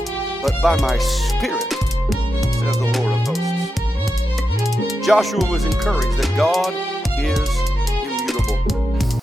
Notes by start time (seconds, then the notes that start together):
Already playing: F3 G#3 F4, impact
0.07 G4 G5, closed hi-hat
0.48 F1 F5 F6, kick, closed hi-hat
0.68 G#2 C#5 C#6
0.79 F1, kick, closed hi-hat
0.89 closed hi-hat
0.99 C5 C6
1.09 G1, closed hi-hat
1.20 A#4 A#5
1.25 F1
1.30 G#4 G#5, closed hi-hat
1.51 A#4 A#5
1.61 closed hi-hat
1.71 C5 C6, snare, clap, closed hi-hat
1.76 closed hi-hat
1.81 F1, kick, closed hi-hat
1.87 closed hi-hat
1.91 closed hi-hat
2.09 A#1 G#3 C#4 A#4, kick, closed hi-hat
2.13 A#4 A#5
2.33 C#5 C#6
2.43 A#2, kick, closed hi-hat
2.53 closed hi-hat
2.64 C5 C6
2.73 closed hi-hat
2.84 A#4 A#5
2.94 G#4 G#5, snare, clap, closed hi-hat
3.25 F3, closed hi-hat
3.35 G4 G5, closed hi-hat
3.76 A#1 A#4 A#5, kick, closed hi-hat
3.97 A#2 C#5 C#6
4.08 A#1, kick, closed hi-hat
4.18 closed hi-hat
4.28 C5 C6
4.38 cross-stick, closed hi-hat
4.49 A#2 A#4 A#5
4.59 G#4 G#5, closed hi-hat
4.66 closed hi-hat
4.73 closed hi-hat
4.77 G#3 C#4 A#4 A#5
4.90 closed hi-hat
5.00 C5 C6
5.37 F3 G#3 F5
5.41 F1 F4 F6, kick, closed hi-hat
5.61 C#5 C#6
5.72 F1, kick, closed hi-hat
5.82 closed hi-hat
5.92 C5 C6
6.02 closed hi-hat
6.13 A#4 A#5
6.23 G#2 G#4 G#5, snare, clap, closed hi-hat
6.54 closed hi-hat
6.64 G4 G5, closed hi-hat
7.05 F1 F5 F6, kick, closed hi-hat
7.26 G#2 C#5 C#6
7.36 F1, kick, closed hi-hat
7.46 closed hi-hat
7.57 C5 C6
7.67 G1, closed hi-hat
7.77 A#4 A#5
7.82 F1
7.87 G#4 G#5, closed hi-hat
8.08 A#4 A#5
8.19 closed hi-hat
8.28 C5 C6, snare, clap, closed hi-hat
8.34 closed hi-hat
8.39 F1, kick, closed hi-hat
8.44 closed hi-hat
8.48 closed hi-hat
8.66 A#1 G#3 C#4, kick, closed hi-hat
8.74 A#4
9.01 A#2, kick, closed hi-hat
9.11 closed hi-hat